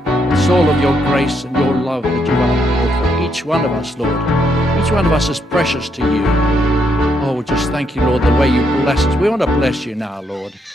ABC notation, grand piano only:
X:1
M:4/4
L:1/8
Q:1/4=121
K:Bdor
V:1 name="Grand piano" clef=bass
[B,,,B,,D,F,B,F] [F,,,F,,D,F,B,F]3 [B,,,B,,D,F,B,F] z [F,,,F,,D,F,B,F] z | [E,,E,G,B,G] [B,,,B,,E,G,B,G]3 [E,,E,G,B,G] z [B,,,B,,E,G,B,G] z | [A,,,A,,E,A,CA] [E,,,E,,E,A,CA]3 [A,,,A,,E,A,CA] z [E,,,E,,E,A,CA] z | [D,,D,F,A,DA] [A,,,A,,F,A,DA]3 [D,,D,F,A,DA] z [A,,,A,,F,A,DA] z |
[D,,D,F,B,DA] [D,,D,F,B,DA]3 [D,,D,F,B,DA] z [D,,D,F,B,DA] z |]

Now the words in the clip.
but it's all of your grace and your love that you've outpoured for each one of us, Lord. Each one of us is precious to you. Oh, just thank you, Lord, the way you bless us. We want to bless you now, Lord.